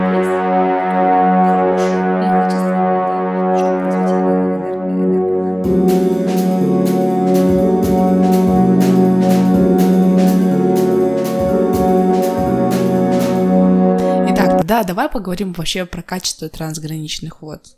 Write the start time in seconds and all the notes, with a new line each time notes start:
Already playing: F#2 F#3
4.09 F#2 F#3 A3
5.24 F#4
7.70 C#5
12.10 B3
13.35 D#4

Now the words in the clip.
есть, которые хорошие, Мгм. качественные, да, чтобы производить э, энер- энергию, да. Итак, тогда давай поговорим вообще про качество трансграничных вод.